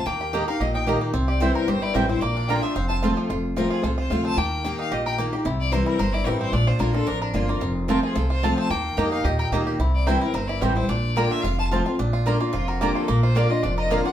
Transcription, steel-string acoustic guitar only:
\new Staff \with { instrumentName = "Steel-string acoustic guitar" } { \time 4/4 \key f \major \tempo 4 = 222 << { r4 <ees bes ees' g'>8 <ees' g'>8 r4 <ees bes ees' g'>4 | r4 <e g c' e'>4 r4 <e g c' e'>8 <c' e'>8 | r4 <d bes d' f'>8 <d' f'>8 r4 <f a c' f'>4 | r4 <f a c' f'>4 r4 <f a c' f'>4 |
r4 <ees bes ees' g'>4 r4 <ees bes ees' g'>8 <ees' g'>8 | r4 <e g c' e'>4 r4 <e g c' e'>4 | r4 <d bes d' f'>8 <d' f'>8 r4 <d bes d' f'>8 <d' f'>8 | r4 <f a c' f'>4 r4 <f a c' f'>4 |
r4 <ees bes ees' g'>4 r4 <ees bes ees' g'>4 | r4 <e g c' e'>8 <c' e'>8 r4 <e g c' e'>8 <c' e'>8 | r4 <d bes d' f'>4 r4 <f a c' f'>8 <c' f'>8 | \key bes \major r4 <d bes d' f'>8 <d' f'>8 r4 <d bes d' f'>4 |
r4 <d bes d' f'>8 <d' f'>8 r4 <d bes d' f'>8 <d' f'>8 | } \\ { ees2 bes,2 | c2 g,2 | bes,2 f,2 | f,2 c2 |
ees2 bes,2 | c2 g,2 | bes,2 f,2 | f,2 c2 |
r2 bes,2 | c2 g,2 | bes,2 f,2 | bes,2 f,2 |
bes,2 f,2 | } >> }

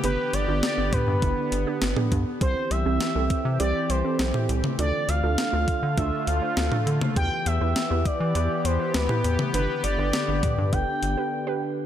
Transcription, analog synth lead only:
\new Staff \with { instrumentName = "Analog synth lead" } { \time 4/4 \key g \mixolydian \tempo 4 = 101 b'8 d''8 d''8 b'2 r8 | c''8 e''4. d''8 c''4 r8 | d''8 f''4. e''8 f''4 r8 | g''8 e''4 d''4 c''8 b'8. r16 |
b'8 d''4. g''4. r8 | }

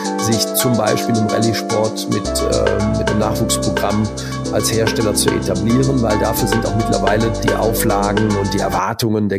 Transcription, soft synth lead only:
\new Staff \with { instrumentName = "Soft synth lead" } { \time 4/4 \key c \major \tempo 4 = 109 g''8 e''4 f''4. r4 | e''4. d''2 r8 | r2. a''8 g''8 | f''8. d''8. d''8 b'4 a''8 g''8 | }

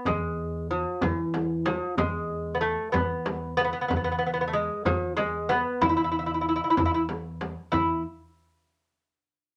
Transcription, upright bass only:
\new Staff \with { instrumentName = "Upright bass" } { \clef bass \time 6/8 \tempo 4. = 63 e,4. e,4. | e,4. e,4. | e,4. e,4. | e,4. e,4. |
e,8 r2 r8 | }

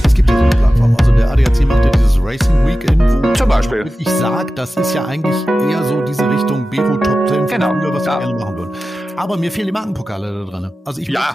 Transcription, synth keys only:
\new Staff \with { instrumentName = "Synth keys" } { \time 4/4 \key ees \minor \tempo 4 = 127 r8 <bes f' des''>8. r8. <bes f' des''>8 r8 <bes f' bes'>16 r16 <bes f' des''>8~ | <bes f' des''>16 r8. <bes f' des''>8. r8 <bes f' ees''>16 r16 <bes f' des''>4 r16 | r8 <ges ees' des''>8. r8. <ges ees' des''>8 r8 <ges ees' des''>16 r16 <aes ges' ces''>8~ | <aes ges' ces''>8. r16 <aes ges' ces''>8. r8 <aes ges' bes'>16 r16 <aes ges' des''>4 r16 |
<ges ees' des''>1~ | <ges ees' des''>1 | }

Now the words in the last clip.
Es gibt ja so eine Plattform. Also der ADAC macht ja dieses Racing Weekend, wo, Zum Beispiel. wo ich sage, das ist ja eigentlich eher so diese Richtung Bero Top 10 von genau. früher, was wir ja. gerne machen würden. Aber mir fehlen die Markenpokale da drin. Also ich, ja.